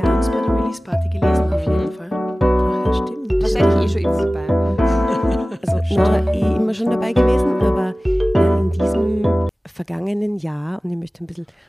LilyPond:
<<
  \new Staff \with { instrumentName = "Marimba" } { \time 4/4 \key a \dorian \tempo 4 = 101 r8 c''16 r8. e''8 r8 d''16 r4 r16 | b'16 r8 a'16 r8 fis'16 a'16 g'16 r8 b'16 g'16 r16 b'16 r16 | r8 c''16 r8. e''8 r8 d''16 r4 r16 | b'16 r8 a'16 r8 fis'16 a'16 g'16 r8 b'16 g'16 r16 b'16 r16 | }
  \new Staff \with { instrumentName = "Grand piano" } { \time 4/4 \key a \dorian <a b c' e'>8. <a b c' e'>16 r4 <fis a d' fis'>16 r8 <fis a d' fis'>16 r8 <fis a d' fis'>16 r16 | <fis b d' fis'>8. <fis b d' fis'>16 r4 <g b d' e'>16 r8 <g b d' e'>16 r8 <g b d' e'>16 r16 | <a b c' e'>8. <a b c' e'>16 r4 <fis a d' fis'>16 r8 <fis a d' fis'>16 r8 <fis a d' fis'>16 r16 | <fis b d' fis'>8. <fis b d' fis'>16 r4 <g b d' e'>16 r8 <g b d' e'>16 r8 <g b d' e'>16 r16 | }
  \new Staff \with { instrumentName = "808-style bass" } { \clef bass \time 4/4 \key a \dorian a,,8 r16 a,,16 r8 e,8 d,8. d,16 r4 | b,,8 r16 b,,16 r8 fis,,8 e,8. d,8. e,8 | a,,8 r16 a,,16 r8 e,8 d,8. d,16 r4 | b,,8 r16 b,,16 r8 fis,,8 e,8. d,8. e,8 | }
>>